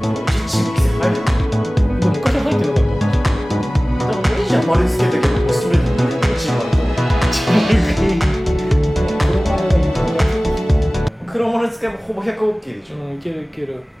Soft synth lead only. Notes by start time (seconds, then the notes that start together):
0.53 E4
0.78 G#4
1.27 A4
1.77 B4
2.14 A4
2.51 G#4
4.50 E4
4.75 F#4
5.24 G#4
5.49 A4
5.74 B4
7.97 E4
8.22 F#4
8.71 A4
9.21 A4
9.45 C#5
9.95 B4
10.20 A4
10.69 A4